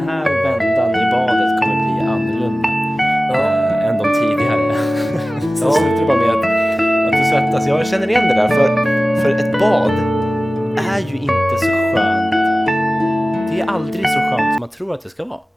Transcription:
Already playing: steel-string acoustic guitar E3 C#4 D#4 F#4
0.26 steel-string acoustic guitar F#2, pedal steel guitar C#5
0.60 steel-string acoustic guitar E4, pedal steel guitar E5
0.94 steel-string acoustic guitar F#3 A3, pedal steel guitar F#5
1.28 steel-string acoustic guitar E4, pedal steel guitar F#5
1.62 steel-string acoustic guitar C#3 A4, pedal steel guitar A5
2.00 steel-string acoustic guitar E4
2.33 steel-string acoustic guitar B2
2.64 steel-string acoustic guitar C#3, pedal steel guitar A5
2.99 steel-string acoustic guitar D3, pedal steel guitar F#5
3.34 steel-string acoustic guitar D4, pedal steel guitar E5
3.69 steel-string acoustic guitar F#3
4.04 steel-string acoustic guitar D4, pedal steel guitar D5
4.38 steel-string acoustic guitar A2 F#4, pedal steel guitar C#5
4.75 steel-string acoustic guitar D4
5.08 steel-string acoustic guitar D3
5.41 steel-string acoustic guitar E3
5.76 steel-string acoustic guitar F#2 F#3 A3 E4, pedal steel guitar A4
6.10 steel-string acoustic guitar E4, pedal steel guitar C#5
6.43 steel-string acoustic guitar F#3 A3, pedal steel guitar E5
6.78 steel-string acoustic guitar E4, pedal steel guitar E5
7.12 steel-string acoustic guitar C#3 A4, pedal steel guitar F#5
7.47 steel-string acoustic guitar E4
7.80 steel-string acoustic guitar F#3
8.15 steel-string acoustic guitar A3, pedal steel guitar F#5
8.48 steel-string acoustic guitar B2 F#3 A3 D4 A4, pedal steel guitar D5
8.77 pedal steel guitar D5
8.83 steel-string acoustic guitar D4, pedal steel guitar C#5
9.17 steel-string acoustic guitar F#3
9.52 steel-string acoustic guitar D4, pedal steel guitar B4
9.86 steel-string acoustic guitar F#2 D4, pedal steel guitar A4
10.22 steel-string acoustic guitar D4
10.56 steel-string acoustic guitar A2
10.91 steel-string acoustic guitar G#2
11.27 steel-string acoustic guitar F#2, pedal steel guitar C#5
11.62 steel-string acoustic guitar E4, pedal steel guitar E5
11.95 steel-string acoustic guitar F#3 A3, pedal steel guitar F#5
12.32 steel-string acoustic guitar E4, pedal steel guitar F#5
12.66 steel-string acoustic guitar C#3 A4, pedal steel guitar A5
13.00 steel-string acoustic guitar E4
13.34 steel-string acoustic guitar F#3
13.68 steel-string acoustic guitar A3
14.03 steel-string acoustic guitar D3, pedal steel guitar F#5
14.38 steel-string acoustic guitar D4, pedal steel guitar A5

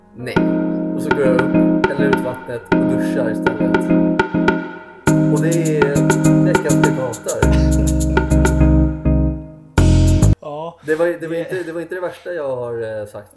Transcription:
0.36 synth keys F3 G#3 C4 D#4, cross-stick
1.11 cross-stick
1.24 synth keys F3 G#3 C4 D#4
1.39 cross-stick
1.54 synth keys F3 G#3 C4 D#4
1.84 cross-stick
1.99 synth keys F3 G#3 C4 D#4
2.13 cross-stick
2.72 synth keys F3 G#3 C4 D#4, cross-stick
3.47 cross-stick
3.60 synth keys F3 G#3 C4 D#4
3.74 cross-stick
3.89 synth keys F3 G#3 C4 D#4
4.19 cross-stick
4.34 synth keys F3 G#3 C4 D#4
4.48 cross-stick
5.07 synth keys D#3 G3 C4 D#4, cross-stick, shaker
5.36 shaker
5.52 shaker
5.65 shaker
5.82 cross-stick
5.95 synth keys D#3 G3 C4 D#4, shaker
6.10 cross-stick, shaker
6.24 synth keys D#3 G3 C4 D#4, shaker
6.54 cross-stick, shaker
6.69 synth keys D#3 G3 C4 D#4, shaker
6.84 cross-stick, shaker
7.13 shaker
7.29 shaker
7.42 synth keys C2 D#3 G#3 C4 D#4, cross-stick, shaker
7.72 shaker
7.87 shaker
8.01 shaker
8.17 cross-stick
8.31 synth keys C2 D#3 G#3 C4 D#4, shaker
8.45 cross-stick, shaker
8.60 synth keys C2 D#3 G#3 C4 D#4
9.05 synth keys C2 D#3 G#3 C4 D#4
9.78 analog synth bass F1, synth keys F3 G#3 C4 D#4, cross-stick, crash, shaker
10.07 shaker
10.22 analog synth bass G#1, shaker

